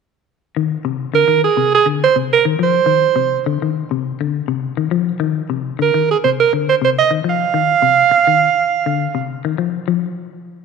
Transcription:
0.56 clean electric guitar D#3
0.85 clean electric guitar C3
1.14 clean electric guitar D3, alto saxophone A#4
1.28 clean electric guitar D#3
1.44 alto saxophone G#4
1.57 clean electric guitar C3
1.74 alto saxophone G#4
1.86 clean electric guitar D3
2.04 alto saxophone C5
2.16 clean electric guitar C3
2.33 alto saxophone A#4
2.45 clean electric guitar D#3
2.59 clean electric guitar F3
2.63 alto saxophone C5
2.86 clean electric guitar D#3
3.16 clean electric guitar C3
3.46 clean electric guitar D3
3.62 clean electric guitar D#3
3.91 clean electric guitar C3
4.21 clean electric guitar D3
4.48 clean electric guitar C3
4.77 clean electric guitar D#3
4.91 clean electric guitar F3
5.20 clean electric guitar D#3
5.50 clean electric guitar C3
5.79 clean electric guitar D3, alto saxophone A#4
5.94 clean electric guitar D#3
6.11 alto saxophone G#4
6.24 clean electric guitar C3, alto saxophone C5
6.40 alto saxophone A#4
6.53 clean electric guitar D3
6.69 alto saxophone C5
6.82 clean electric guitar C3, alto saxophone C5
6.99 alto saxophone D#5
7.11 clean electric guitar D#3
7.24 clean electric guitar F3
7.29 alto saxophone F5
7.54 clean electric guitar D#3
7.82 clean electric guitar C3
8.11 muted clean electric guitar stroke
8.27 clean electric guitar D#3
8.86 clean electric guitar D3
9.15 clean electric guitar C3
9.45 clean electric guitar D#3
9.58 clean electric guitar F3
9.88 clean electric guitar F3

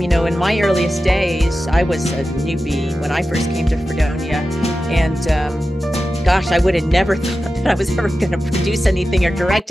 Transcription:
Already playing: steel-string acoustic guitar C4 F4 A4
0.10 fretless electric bass D#2, steel-string acoustic guitar F3 A#3 F4 G4, upright piano A#4, kick, shaker
0.31 shaker
0.43 shaker
0.63 upright piano D5, shaker
0.74 steel-string acoustic guitar F3 A#3 G4, snare, shaker
0.79 steel-string acoustic guitar F4
0.95 snare, shaker
1.08 upright piano C5, kick, shaker
1.28 steel-string acoustic guitar A#3 F4 G4, shaker
1.40 fretless electric bass D#2, upright piano A#4, kick, shaker
1.60 shaker
1.73 steel-string acoustic guitar D#3 F3 A#3 F4 G4, kick
1.92 shaker
2.05 snare, shaker
2.24 steel-string acoustic guitar A#3 F4 G4, shaker
2.36 fretless electric bass D2, shaker
2.58 shaker
2.69 fretless electric bass D#2, steel-string acoustic guitar F3 A#3 F4 G4, shaker
2.90 shaker
3.03 shaker
3.22 shaker
3.33 steel-string acoustic guitar F3 A#3 F4 G4, snare, shaker
3.54 snare, shaker
3.67 kick, shaker
3.86 steel-string acoustic guitar A#3 F4 G4, shaker
4.00 kick, shaker
4.17 cello C4, shaker
4.31 fretless electric bass D#2, steel-string acoustic guitar D#3 F3 A#3 F4 G4, cello D4, shaker
4.49 cello A#3, shaker
4.63 snare, shaker
4.83 steel-string acoustic guitar A#3 F4 G4, shaker
4.95 fretless electric bass C2, kick, shaker
5.16 shaker
5.28 fretless electric bass D2, steel-string acoustic guitar F3 A#3 F4 A#4, upright piano A#4, kick, shaker
5.49 shaker
5.61 shaker
5.81 upright piano D5, shaker
5.93 steel-string acoustic guitar F3 A#3 F4 A#4, upright piano D5, snare, shaker
6.14 snare, shaker
6.26 kick, shaker
6.45 steel-string acoustic guitar A#3 F4 A#4, upright piano F5, shaker
6.59 fretless electric bass D2, kick, shaker
6.78 shaker
6.91 steel-string acoustic guitar D3 F3 A#3 F4 A#4, kick
7.11 shaker
7.23 snare, shaker
7.42 steel-string acoustic guitar A#3 F4 A#4, shaker
7.56 fretless electric bass C2, shaker
7.76 shaker
7.88 fretless electric bass D2, steel-string acoustic guitar F3 A#3 F4 A#4, shaker
8.09 shaker
8.21 shaker
8.40 shaker
8.52 steel-string acoustic guitar F3 A#3 F4 A#4, snare, shaker
8.73 shaker
8.85 kick, shaker
9.03 steel-string acoustic guitar A#3 F4 A#4, shaker
9.17 cello G3, kick, shaker
9.36 cello A#3, shaker
9.48 fretless electric bass D2, steel-string acoustic guitar D3 F3 A#3 F4 A#4, cello C4, upright piano C6, shaker

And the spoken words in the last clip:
you know, in my earliest days, I was a newbie when I first came to Fredonia. And, um, gosh, I would have never thought that I was ever going to produce anything or direct